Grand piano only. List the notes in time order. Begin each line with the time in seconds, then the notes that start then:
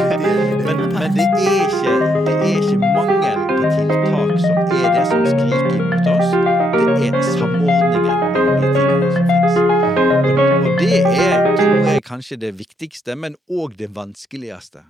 Already playing: G4
0.11 D#4
0.25 G#4
0.65 C#4
1.33 G#4
1.46 G4
1.59 G#4
1.73 F4
1.86 C5
2.26 D#4
2.95 G#4
3.08 G4
3.22 G#4
3.36 F4
3.49 C5
3.89 D#4
4.57 G4
4.71 F4
4.84 G4
4.97 D#4
5.11 A#4
5.52 C#4
6.19 G4
6.33 F4
6.46 G4
6.60 D#4
6.73 A#4
7.14 C#4
7.81 G#4
7.95 F4
8.08 G#4
8.22 D#4
8.35 C5
8.62 G#4
8.76 C#4
9.43 G#4
9.56 F4
9.70 G#4
9.83 D#4
9.97 C5
10.24 G#4
10.37 C#4
11.05 G4
11.18 F4
11.32 G4
11.46 D#4
11.59 G#4
11.86 G4